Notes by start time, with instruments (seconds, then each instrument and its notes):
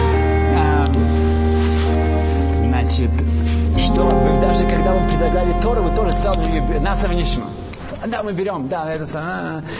Already playing: felt piano D#2 A#2, sub bass D#2, cello G4, violin A#4
0.11 cello D#4, violin G4
0.53 cello C4
0.96 felt piano D#2, cello A#3, violin G4
1.85 felt piano A#3, cello D#4
2.33 cello C#4
2.80 cello C4
3.27 cello A#3
3.75 sub bass F1, felt piano F2, cello G#3, violin F4
3.82 felt piano F3
3.89 felt piano G#3
3.96 felt piano G4
4.03 felt piano C5
4.10 felt piano G5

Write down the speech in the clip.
Эм, значит, что вы даже когда вам предлагали Тору, вы тоже сразу же нас Нишма. Да, мы берем, да, это а,